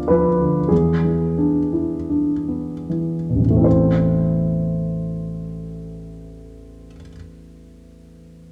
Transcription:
grand piano
Already playing: D2 F3 B3 F4 D5 F5
0.08 F3 B4
0.41 D3
0.68 E2 G#4
1.04 E3
1.38 D4
1.73 E4
2.10 D4
2.48 B3
2.89 E3
3.30 B2
3.35 A1
3.40 E2
3.45 E3
3.50 A3
3.56 C4
3.61 E4 C5

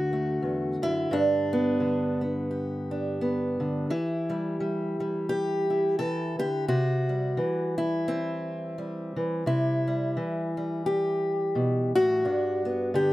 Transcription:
steel-string acoustic guitar
Already playing: D2 D3 A3 F#4
0.13 A3
0.42 E2
0.82 F#2 E4
1.11 G2 D4
1.53 B3
1.80 D3
2.21 B3
2.51 G4
2.91 D4
3.21 B3
3.60 D3
3.90 E3 E4
4.30 G3
4.60 G3
5.00 G3
5.29 G4
5.70 E4
5.99 E3 A4
6.39 D3 G4
6.68 C3 F#4
7.09 G3
7.37 E3
7.78 E4
8.08 C4
8.78 G3
9.16 E3
9.46 C3 E4
9.87 G3
10.17 E3
10.57 G3
10.86 G4
11.55 B2
11.95 A2 F#4
12.25 G2 D4
12.65 B3
12.94 D3 G4

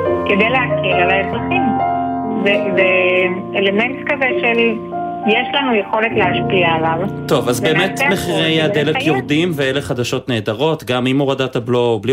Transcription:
grand piano
0.05 F2 F4 D5
0.49 D3
0.70 D#5
0.92 F2 A4 F5
1.33 C3
1.55 G5
1.76 C4 F5
2.23 A3
2.51 D#5
2.71 A#2 F4
2.75 D5
3.22 F3
3.74 D4
4.30 F3 D5
4.92 D4 F5
5.23 G5
5.56 A5
6.11 A#1
6.16 F2
6.22 D3 F5
6.28 A#3
6.34 F4
6.40 A#4

